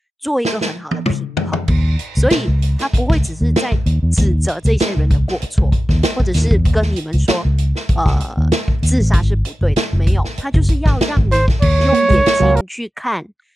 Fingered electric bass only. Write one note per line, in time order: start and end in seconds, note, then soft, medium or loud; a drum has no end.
1.68 1.96 D#2 medium
2.17 2.29 C#2 medium
2.31 muted fingered electric bass stroke soft
2.48 2.75 C#2 medium
2.94 muted fingered electric bass stroke soft
3.10 3.22 C#2 medium
3.41 3.53 D#2 medium
3.86 4.00 D#2 medium
4.03 4.15 E2 medium
4.18 4.45 D#2 medium
4.65 4.78 C#2 medium
4.97 5.23 C#2 medium
5.43 muted fingered electric bass stroke soft
5.58 5.71 C#2 medium
5.89 6.02 D#2 medium
6.35 6.49 D#2 medium
6.51 6.66 E2 medium
6.66 6.93 D#2 medium
7.14 7.26 C#2 medium
7.29 muted fingered electric bass stroke soft
7.45 7.72 C#2 medium
7.89 muted fingered electric bass stroke soft
8.06 8.19 C#2 medium
8.37 8.50 D#2 medium
8.83 8.97 D#2 medium
8.99 9.12 A1 medium
9.14 9.41 G#1 loud
9.61 9.74 F#1 medium
9.93 10.20 F#1 medium
10.38 muted fingered electric bass stroke soft
10.54 10.67 F#1 medium
10.86 10.99 G#1 medium
11.01 muted fingered electric bass stroke soft
11.17 11.44 G#1 loud
11.62 11.90 D#2 medium
12.11 12.23 C#2 medium
12.24 muted fingered electric bass stroke soft
12.41 12.61 C#2 medium